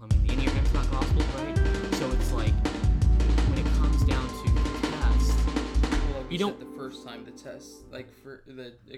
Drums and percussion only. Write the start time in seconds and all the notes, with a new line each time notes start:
0.11 kick, closed hi-hat
0.29 snare, closed hi-hat
0.38 snare
0.47 snare, closed hi-hat
0.56 kick
0.65 snare, closed hi-hat
0.75 snare
0.83 closed hi-hat
0.93 snare
1.02 snare, closed hi-hat
1.11 kick
1.20 snare, closed hi-hat
1.29 snare
1.38 closed hi-hat
1.56 kick, closed hi-hat
1.65 snare
1.74 snare, closed hi-hat
1.84 snare
1.92 snare, closed hi-hat
2.02 snare
2.11 closed hi-hat
2.20 snare
2.29 closed hi-hat
2.38 snare
2.47 kick, closed hi-hat
2.65 snare, closed hi-hat
2.75 snare
2.84 kick, closed hi-hat
3.02 kick, closed hi-hat
3.11 snare
3.19 snare, closed hi-hat
3.28 snare, closed hi-hat
3.38 snare, closed hi-hat
3.47 kick, snare
3.56 snare, closed hi-hat
3.66 snare
3.74 closed hi-hat
3.84 snare
3.93 closed hi-hat
4.02 kick
4.11 snare, closed hi-hat
4.20 snare, closed hi-hat
4.29 closed hi-hat
4.47 kick, closed hi-hat
4.56 snare
4.65 snare, closed hi-hat
4.74 snare
4.83 snare, closed hi-hat
4.93 snare
5.01 closed hi-hat
5.11 snare
5.20 snare, closed hi-hat
5.29 snare, closed hi-hat
5.38 snare, closed hi-hat
5.47 snare
5.56 snare, closed hi-hat
5.65 snare
5.74 closed hi-hat
5.83 snare, closed hi-hat
5.92 snare, clap